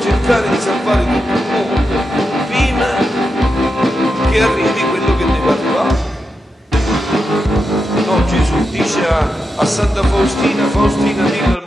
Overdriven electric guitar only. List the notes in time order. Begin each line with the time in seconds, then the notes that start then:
Already playing: B3 D4 G4
0.08 G2 D3 G3 B3 D4
0.12 G4
0.29 B3 D4 G4
0.34 G3
0.51 G2 D3 G3 B3 D4 G4
0.71 B3 D4 G4
0.76 G3
1.13 G3 B3 D4 G4
1.35 G3 B3 D4 G4
1.75 G2 D3 G3 B3 D4 G4
1.96 G3 B3 D4 G4
2.15 G2 D3 G3 B3 D4 G4
2.37 G3 B3 D4 G4
2.78 G3 B3 D4 G4
2.98 G3 B3 D4 G4
3.40 C3 G3 C4 E4 G4 C5
3.62 C4 E4 G4 C5
3.83 C3 G3 C4 E4 G4
3.87 C5
4.04 E4 G4 C5
4.08 C4
4.45 C4 E4 G4 C5
4.65 C4 E4 G4
4.70 C5
5.07 C3 G3 C4 E4 G4 C5
5.27 C4 E4 G4 C5
5.49 C3 G3 C4 E4 G4 C5
5.69 C4 E4 G4 C5
6.72 D2 A2 D3
6.92 G2 D3 G3
7.12 G#2 D#3 G#3
7.95 A2 E3 A3
8.17 F2 C3 F3
8.36 D2 A2 D3
8.58 D2 A2
8.79 G2 D3 G3
9.62 D2 A2
9.84 muted overdriven electric guitar stroke
10.03 G2 D3 G3
10.22 C3 G3 C4
10.42 C#3 G#3 C#4
11.24 D3 A3 D4
11.45 A#2 F3 A#3